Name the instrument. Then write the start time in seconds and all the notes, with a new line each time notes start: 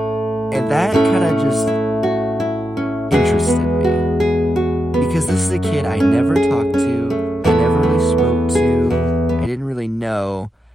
nylon-string guitar
Already playing: A2 A3 C#4 E4
0.55 E4
0.92 A2 A3 C#4 E4 A4
1.29 C#4
1.67 E4
2.03 F#4
2.40 E4
2.77 C#4
3.11 E2 G#3 B3 F#4 G#4
3.48 B3
3.84 F#4
4.20 G#4
4.56 F#4
4.94 B3
5.28 F#2
5.64 A3
6.00 C#4
6.36 G#4
6.74 C#4
7.10 A3
7.44 E2 E3 A3 B3 A4
7.83 A3
8.18 B3
8.55 G#4
8.90 E2
9.29 B3